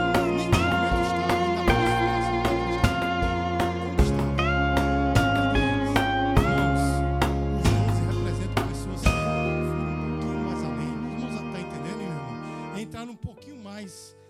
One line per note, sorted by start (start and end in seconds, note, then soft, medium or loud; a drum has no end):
0.00 0.50 A#1 loud
0.00 0.53 A#2 medium
0.00 3.95 C#3 medium
0.00 2.89 F3 medium
0.00 9.02 F3 medium
0.00 3.96 A#3 medium
0.00 0.15 C#4 medium
0.00 1.31 F4 medium
0.00 4.01 F4 loud
0.00 9.02 F4 medium
0.00 0.91 A#4 medium
0.00 0.30 F5 medium
0.14 2.46 C#4 medium
0.14 cajon slap loud
0.14 ride soft
0.30 0.49 D#5 medium
0.52 1.65 F2 medium
0.52 1.69 F5 medium
0.52 muted nylon-string guitar stroke medium
0.52 cajon bass loud
0.52 snare medium
0.52 ride medium
0.71 cajon slap medium
0.91 1.65 A#4 medium
0.91 kick medium
0.91 ride medium
1.29 2.08 F4 medium
1.29 cajon slap medium
1.29 ride medium
1.68 2.80 A#1 loud
1.68 2.83 A#2 medium
1.68 3.21 A#4 medium
1.68 2.84 G5 loud
1.68 cajon bass loud
1.68 kick medium
1.68 cajon slap soft
1.68 ride medium
1.86 cajon slap medium
2.06 3.60 F4 medium
2.06 cajon slap soft
2.06 ride medium
2.45 4.76 C#4 medium
2.45 cajon slap medium
2.45 ride medium
2.83 3.95 F2 loud
2.83 3.67 F5 medium
2.83 muted nylon-string guitar stroke medium
2.83 cajon bass loud
2.83 snare medium
2.83 ride medium
3.02 cajon slap medium
3.22 3.95 A#4 medium
3.22 kick medium
3.22 ride medium
3.60 4.37 F4 medium
3.60 cajon slap medium
3.60 ride medium
3.98 5.12 C#2 loud
3.98 5.15 C#3 medium
3.98 9.02 C#3 medium
3.98 9.02 G#3 medium
3.98 8.57 C#4 loud
3.98 5.54 G#4 medium
3.98 cajon bass medium
3.98 kick loud
3.98 cajon slap soft
3.98 ride medium
4.19 cajon slap medium
4.37 5.95 F4 medium
4.37 5.15 F5 medium
4.37 cajon slap soft
4.37 ride medium
4.76 7.21 G#3 medium
4.76 cajon slap medium
4.76 ride medium
5.15 6.33 G#1 medium
5.15 5.53 F5 loud
5.15 muted nylon-string guitar stroke medium
5.15 cajon bass loud
5.15 snare medium
5.15 ride medium
5.35 cajon slap medium
5.55 6.32 G#4 medium
5.55 5.96 G#5 loud
5.55 kick medium
5.55 ride medium
5.95 6.79 F4 medium
5.95 6.38 G5 loud
5.95 cajon slap loud
5.95 ride medium
6.36 7.62 C#2 loud
6.36 7.64 C#3 medium
6.36 9.00 G#4 medium
6.36 8.53 F5 medium
6.36 cajon bass loud
6.36 kick medium
6.36 ride medium
6.58 cajon slap medium
6.78 9.00 F4 medium
6.78 cajon slap soft
6.78 ride soft
7.21 9.06 G#3 medium
7.21 cajon slap loud
7.21 ride medium
7.64 9.02 G#1 loud
7.64 8.10 A#2 medium
7.64 cajon bass loud
7.64 snare medium
7.64 cajon slap soft
7.64 ride medium
7.88 cajon slap medium
8.11 ride medium
8.56 9.05 C#3 medium
8.56 cajon slap loud
8.56 ride medium
9.05 12.89 D#2 medium
9.05 12.93 D#2 medium
9.05 12.76 D#3 medium
9.05 12.76 G3 medium
9.05 12.76 A#3 medium
9.05 12.76 F4 medium
9.05 12.76 D#5 medium
9.05 kick medium
9.05 cajon bass medium
9.05 snare medium
9.05 crash medium
9.16 13.03 D#3 medium
9.26 13.13 A#3 medium
9.35 13.22 F4 medium
9.46 13.33 G4 medium